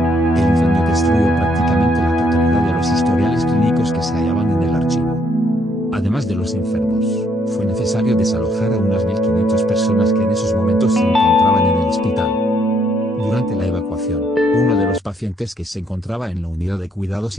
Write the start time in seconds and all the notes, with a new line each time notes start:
Already playing: E2 C3 E3 B3 E4 G#5
0.04 B3
1.61 G#4
5.15 A2 A3
6.12 C#5
6.42 B4
10.96 B3
11.15 A5
13.35 D2
13.39 D4
13.96 A4
14.37 A4
14.53 F5